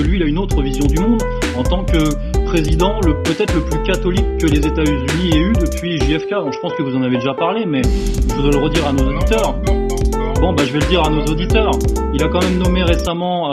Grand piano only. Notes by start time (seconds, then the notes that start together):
0.51 G4
0.97 A4
1.20 B4
1.65 C5
1.88 D5
2.34 G4
2.80 A4
3.03 B4
3.49 C5
3.72 A4
4.17 G4
4.63 A4
4.86 B4
5.32 C5
5.55 D5
6.01 G4
6.46 A4
6.69 B4
7.15 C5
7.38 A4
7.84 G4
8.30 A4
8.53 B4
8.98 C5
9.21 D5
9.67 G4
10.13 A4
10.36 B4
10.82 C5
11.04 A4
11.50 G4
11.96 A4
12.19 B4
12.65 C5
12.88 D5